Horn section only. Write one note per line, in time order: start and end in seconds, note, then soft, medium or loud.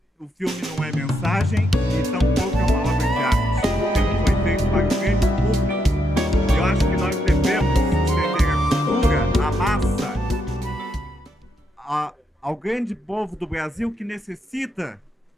3.16 3.29 A3 medium
3.16 3.29 F#4 medium
3.16 3.29 D5 medium
3.63 3.73 C4 medium
3.63 3.73 G#4 medium
3.63 3.73 D#5 loud
3.96 4.16 C4 medium
3.96 4.16 G#4 medium
3.96 4.16 D#5 medium
5.69 5.83 B3 medium
5.69 5.83 G4 medium
5.69 5.83 D5 medium
6.16 6.27 A#3 medium
6.16 6.27 G4 medium
6.16 6.27 C#5 medium
6.48 6.69 A#3 medium
6.48 6.69 G4 medium
6.48 6.69 C#5 medium
8.23 8.37 F#3 medium
8.23 8.37 F4 medium
8.23 8.37 C5 medium
8.70 8.81 F#3 medium
8.70 8.81 F4 medium
8.70 8.81 C5 loud
9.02 9.23 F#3 medium
9.02 9.23 F4 medium
9.02 9.23 C5 medium
10.78 10.92 B3 medium
10.78 10.92 A4 medium
10.78 10.92 D5 medium
11.26 11.36 B3 medium
11.26 11.36 A4 medium
11.26 11.36 D5 loud
11.57 11.78 B3 medium
11.57 11.78 A4 medium
11.57 11.78 D5 medium